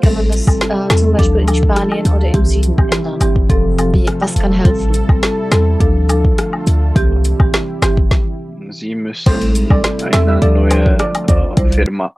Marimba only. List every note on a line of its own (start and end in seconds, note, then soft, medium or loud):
0.03 0.44 G3 medium
0.03 0.44 C4 medium
0.03 0.44 A4 loud
0.47 0.87 G3 medium
0.47 0.87 C4 medium
0.47 0.87 A4 medium
0.90 1.16 G3 medium
0.90 1.17 C4 medium
0.90 1.17 A4 medium
1.18 1.45 F3 medium
1.18 1.45 D4 medium
1.18 1.46 A4 loud
1.47 1.62 F3 medium
1.47 1.63 D4 medium
1.47 1.63 A4 medium
2.34 2.74 E3 medium
2.34 2.75 C4 medium
2.34 2.75 G4 loud
2.78 3.17 E3 medium
2.78 3.17 C4 medium
2.78 3.18 G4 medium
3.21 3.47 E3 medium
3.21 3.47 C4 medium
3.21 3.48 G4 medium
3.49 3.76 F3 medium
3.49 3.76 C4 medium
3.49 3.76 A4 loud
3.78 3.93 F3 medium
3.78 3.93 C4 medium
3.78 3.94 A4 medium
4.65 5.05 G3 medium
4.65 5.05 C4 medium
4.65 5.06 A4 loud
5.09 5.48 G3 medium
5.09 5.48 C4 medium
5.09 5.49 A4 medium
5.51 5.78 G3 medium
5.51 5.78 C4 medium
5.51 5.78 A4 medium
5.80 6.07 F3 loud
5.80 6.07 D4 medium
5.80 6.07 A4 loud
6.09 6.24 F3 medium
6.09 6.24 D4 medium
6.09 6.24 A4 medium
6.95 7.36 E3 medium
6.95 7.36 C4 medium
6.95 7.36 G4 loud
7.40 7.79 E3 medium
7.40 7.79 C4 medium
7.40 7.79 G4 medium
7.82 8.09 E3 medium
7.82 8.09 C4 medium
7.82 8.09 G4 medium
9.26 9.67 G3 medium
9.26 9.67 C4 medium
9.26 9.67 A4 loud
9.70 10.10 G3 medium
9.70 10.10 C4 medium
9.70 10.10 A4 medium
10.13 10.40 G3 medium
10.13 10.40 C4 medium
10.13 10.40 A4 medium
10.42 10.68 F3 medium
10.42 10.69 D4 medium
10.42 10.69 A4 loud
10.70 10.86 F3 medium
10.70 10.86 D4 medium
10.70 10.86 A4 medium
11.57 11.86 G3 medium
11.57 11.86 E4 medium
11.57 11.86 C5 loud